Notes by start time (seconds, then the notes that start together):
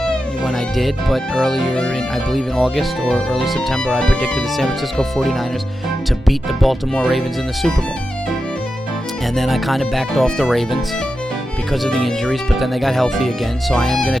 Already playing: E5
0.07 C2 C3 C5
0.37 E3 G3 C4 E4 C5 G5
0.53 F#5
0.67 G1 G2 G5
0.83 C5
0.97 E3 G3 C4 E4 C5 E5 G5
1.14 G5
1.28 F2 D5 A5
1.44 G5
1.57 F3 G3 A3 C4 F4 C5 F5 G5
1.74 C4 F4 F5
1.89 C2 A2
2.19 B2 A3 F4 C5 G5
2.49 C2 C3 C5 E5
2.65 F5
2.79 E3 G3 C4 E4 C5 G5
2.95 C4 E4 A5
3.10 G1 G2 G5
3.26 A5
3.39 E3 G3 C4 E4 C5 G5 C6
3.56 C4 E4 A#5
3.70 G1 G2 D5 B5
3.87 A5
4.00 D3 G3 B3 G4 D5 G5 B5
4.16 B3 G4 C6
4.31 D2 D3 B5
4.47 A5
4.61 D3 G3 B3 G4 D5 G5
4.77 B3 G4 F5
4.92 C2 C3 C5 E5
5.21 E3 G3 C4 E4 C5 G5
5.38 C4 E4
5.53 G1 G2
5.83 E3 G3 C4 E4 C5 G5
5.99 C4 E4
6.13 C2 C3
6.43 E3 G3 C4 E4 C5 G5
6.59 C4 E4
6.74 G1 G2
6.90 G4
7.04 E3 G3 C4 E4 C5 G5
7.20 E5
7.34 C2 C3 E5
7.51 G5
7.65 E3 G3 C4 E4 C5 G5 B5
7.81 C4 E4 A5
7.96 G1 G2 G5
8.12 F5
8.26 E3 G3 C4 E4 C5 E5 G5
8.42 D5
8.56 A1 A2 C5
8.66 B4
8.77 C5
8.86 E3 A3 C4 E4 C5 D5 A5
9.02 C4 E4 B4
9.18 E1 E2 A4
9.33 C5
9.47 E3 A3 C4 E4 C5 A5
9.64 C4 E4
9.78 A1 A2 C5
9.94 B4
10.08 E3 A3 C4 E4 C5 D5 A5
10.24 C4 E4 D#5
10.39 E1 E2 E5
10.56 A4
10.69 E3 A3 C4 E4 C5 A5
10.86 E5
11.00 B1 B2 D5
11.17 C5
11.30 D3 G3 B3 G4 B4 D5 G5
11.46 B3 G4 A4
11.61 G2 D3 B4
11.78 D5
11.90 D3 G3 B3 G4 D5 E5 G5
12.07 B3 G4 C#5
12.22 B1 B2 D5
12.38 G4
12.51 D3 G3 B3 G4 D5 G5
12.68 B3 G4
12.82 G2 D3 B4
12.98 D5
13.12 D3 G3 B3 G4 D5 F5 G5
13.28 D#5
13.42 C2 C3 E5
13.58 F5
13.73 E3 G3 C4 E4 C5 G5
13.89 G#5
14.03 G1 G2 G5